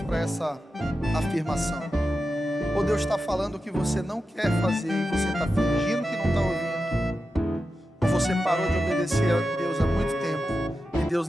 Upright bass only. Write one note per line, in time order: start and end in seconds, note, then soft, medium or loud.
0.02 0.07 G1 medium
0.08 0.13 G#1 medium
0.14 0.32 A1 medium
0.82 1.00 E1 medium
1.04 1.22 A1 medium
1.50 1.68 E1 medium
1.94 2.13 D2 medium
2.61 2.80 A1 medium
2.83 3.03 D2 medium
3.30 3.49 A1 medium
3.76 3.95 D2 loud
4.44 4.63 A1 loud
5.13 5.31 D2 medium
5.41 5.45 G1 medium
5.46 5.51 G#1 medium
5.52 5.56 A1 medium
5.57 5.76 A#1 loud
6.24 6.43 F1 loud
6.92 7.10 A#1 medium
7.36 7.54 E2 loud
8.02 8.20 B1 loud
8.68 8.87 E2 medium
9.12 9.31 A1 loud
9.80 9.99 E1 loud
10.49 10.68 A1 medium
10.94 11.10 D2 loud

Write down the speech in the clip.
para essa afirmação. Ou Deus está falando o que você não quer fazer e você está fingindo que não está ouvindo, ou você parou de obedecer a Deus há muito tempo e Deus